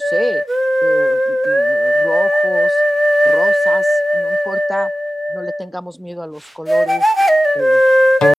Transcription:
Already playing: D5
0.47 C5
1.45 C#5
1.63 D5
6.67 D#5
6.87 G5
7.00 A5
7.16 G5
7.28 D#5
7.45 D5
7.60 C5
8.21 D3 D5

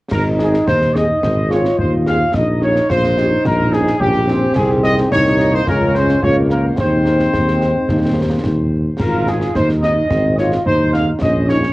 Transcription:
0.11 G#1 D#4 A#4, concert bass drum, snare, crash
0.38 C4 D#4 G#4, snare
0.54 snare
0.66 D#2 C5, concert bass drum, snare
0.82 snare
0.94 C4 D#4 G#4 D#5, snare
1.22 G#1 C4, concert bass drum, snare
1.50 C4 D#4 F4 G#4 C#5, snare
1.65 snare
1.78 D#2 C5, concert bass drum
2.06 C4 D#4 G#4 F5, snare
2.34 A#1 D#4 D#5, concert bass drum, snare
2.61 C#4 D#4 G4 C#5, snare
2.76 snare
2.89 A#1 F4 C5, concert bass drum, snare
3.04 snare
3.17 C#4 D#4 G4, snare
3.45 A#1 A#4, concert bass drum, snare
3.72 C#4 D#4 G4 G#4, snare
3.87 snare
4.00 A#1 C#4 G4, concert bass drum
4.28 C4 C#4 D#4 G4, snare
4.55 C2 C4 D#4 G#4, concert bass drum, snare, crash
4.83 D#5, snare
4.98 snare
5.10 C2 A#3 D#4 G4 C#5, concert bass drum, snare
5.26 snare
5.40 snare
5.54 C5
5.67 C#2 G#3 C#4 F4 A#4, concert bass drum, snare
5.95 C5, snare
6.09 snare
6.22 C#2 G#3 A#3 C#4 F4 C#5, concert bass drum
6.50 A#4, snare
6.77 D#2 G#3 C4 D#4 C5, concert bass drum, snare
7.06 snare
7.19 snare
7.33 D#2, concert bass drum, snare
7.48 snare
7.61 snare
7.88 D#2 G3 A#3 D#4, concert bass drum, snare
8.44 D#2, concert bass drum, snare
8.99 G#1 F4 A#4, concert bass drum, snare, crash
9.27 G#3 C4 D#4 G#4, snare
9.41 snare
9.54 D#2 D#4 C5, concert bass drum, snare
9.69 snare
9.82 G#3 C4 D#4 D#5, snare
10.09 G#1 C4, concert bass drum, snare
10.37 G#3 C4 D#4 F4 C#5, snare
10.52 snare
10.65 D#2 D#4 C5, concert bass drum
10.93 G#3 C4 D#4 F5, snare
11.21 A#1 C#4 D#5, concert bass drum, snare
11.48 G3 C#4 D#4 C#5, snare
11.63 snare

